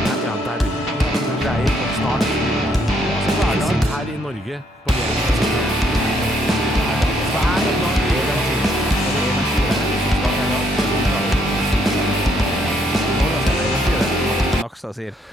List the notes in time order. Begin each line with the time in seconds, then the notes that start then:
Already playing: D4 A4 E5
0.05 snare, crash
0.60 kick, crash
0.86 muted picked electric bass stroke, muted distorted electric guitar stroke
1.00 D1 D2 A2, kick, snare
1.13 muted picked electric bass stroke, muted distorted electric guitar stroke, snare, crash
1.41 D1 D2 A2
1.67 G1 G2 D3 G3, kick, crash
1.93 D1 D2 A2
2.07 D1 D2 A2
2.21 D1 D2 A2 D3, snare, crash
2.61 D1 D2 A2
2.75 kick, crash
2.86 G1 G2 D3 G3 D4, kick
2.91 G3
3.28 snare, crash
3.42 D1 D2 A2 E5, kick
3.56 D1 D2 A2
3.68 D1 D2 A2
3.82 kick, crash
4.88 D1 D2 A2 D3, kick, crash
5.15 A1 D2 A2 D3, open hi-hat
5.28 kick
5.41 D1 D2 A2 D3, snare, open hi-hat
5.69 D2 A2 D3, open hi-hat
5.82 kick
5.95 D1 D2 A2 D3, kick, open hi-hat
6.21 D2 A2 D3, open hi-hat
6.48 D1 D2 A2 D3, snare, open hi-hat
6.75 D2 A2 D3, kick, open hi-hat
7.02 D1 D2 A2 D3, kick, open hi-hat
7.28 D1 D2 A2 D3, open hi-hat
7.43 kick
7.55 D1 D2 A2 D3, snare, open hi-hat
7.84 D2 A2 D3, open hi-hat
7.96 kick
8.10 C2 D2 A2 D3, kick, open hi-hat
8.36 D2 A2 D3, open hi-hat
8.63 D1 D2 A2 D3, snare, open hi-hat
8.91 G1 G2 D3 G3, kick, crash
9.16 G1 G2 D3 G3
9.42 D2 G2 D3 G3, open hi-hat
9.58 kick
9.70 G1 G2 D3 G3, snare, open hi-hat
9.96 G2 D3 G3, open hi-hat
10.12 kick
10.23 G1 G2 D3 G3, kick, open hi-hat
10.49 G2 D3 G3, open hi-hat
10.77 G1 G2 D3 G3, snare, open hi-hat
11.04 G2 D3 G3, kick, open hi-hat
11.31 G1 G2 D3 G3, kick, open hi-hat
11.59 G1 G2 D3 G3, open hi-hat
11.73 kick
11.85 G1 G2 D3 G3, snare, open hi-hat
12.12 G2 D3 G3, open hi-hat
12.26 kick
12.39 E1 G2 D3 G3, kick, open hi-hat
12.66 G2 D3 G3, open hi-hat
12.91 G1 G2 D3 G3, snare, open hi-hat
13.18 C2 G2 D3 G3, kick, open hi-hat
13.44 F1 F2 C3 F3 C4 G4, kick, crash
13.73 C2 F2 C3 F3, open hi-hat
13.87 kick
13.99 F1 F2 C3 F3, snare, open hi-hat
14.26 F2 C3 F3, open hi-hat
14.40 kick
14.53 F1 F2 C3 F3, kick, open hi-hat